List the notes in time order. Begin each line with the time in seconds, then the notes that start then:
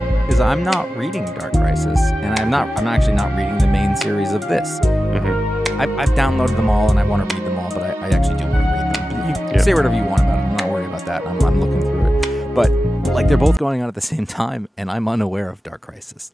Already playing: A#1 A#2 G#3 C#4 F4 G#4 C5
0.10 kick
0.31 C2, kick, closed hi-hat
0.72 C5, finger snap, closed hi-hat
1.13 D#5, closed hi-hat
1.27 closed hi-hat
1.40 closed hi-hat
1.53 D#2 D#3 C#4 D#4 F4 G4 F5, kick, closed hi-hat
1.57 C#5
1.95 G5, kick
2.36 finger snap, closed hi-hat
2.77 D#5, muted fingered electric bass stroke, closed hi-hat
2.98 C2, kick
3.18 F5, closed hi-hat
3.59 C#2 G5, kick, closed hi-hat
4.00 D#3 D#4 F4 G4 C#5, finger snap, closed hi-hat
4.42 F5, closed hi-hat
4.81 G#1 G#3 D#4 F#4 A#4 D#5, kick, closed hi-hat
4.85 C5
5.24 A#4
5.65 finger snap, closed hi-hat
6.06 C5, muted fingered electric bass stroke, kick, closed hi-hat
6.27 F1
6.48 closed hi-hat
6.68 kick
6.88 F#1, kick, closed hi-hat
7.30 C5, finger snap, closed hi-hat
7.71 D#5, closed hi-hat
8.10 C#2 F3 C#4 D#4 G#4 F5, kick, closed hi-hat
8.14 C#5
8.53 F#5, kick
8.94 finger snap, closed hi-hat
9.35 D#5, muted fingered electric bass stroke, closed hi-hat
9.55 A#1, kick
9.76 F5, closed hi-hat
10.17 C2, kick, closed hi-hat
10.58 C#5, finger snap, closed hi-hat
10.99 closed hi-hat
11.21 A#4
11.39 C#2 C#3 G#3 C#4 F4 G#4, kick, closed hi-hat
11.43 C5
12.02 kick
12.23 finger snap, closed hi-hat
12.64 muted fingered electric bass stroke, kick, closed hi-hat
12.85 A#1
13.03 F1 F3 C4 D#4 G#4 D#5, closed hi-hat
13.08 F5
13.25 kick
13.46 muted fingered electric bass stroke, kick, closed hi-hat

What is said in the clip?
is I'm not reading Dark Crisis, and I'm not. I'm actually not reading the main series of this. Mm-hmm. I've, I've downloaded them all, and I want to read them all, but I, I actually do want to read them. But you Yeah. say whatever you want about it. I'm not worried about that. I'm I'm looking through it, but like they're both going on at the same time, and I'm unaware of Dark Crisis.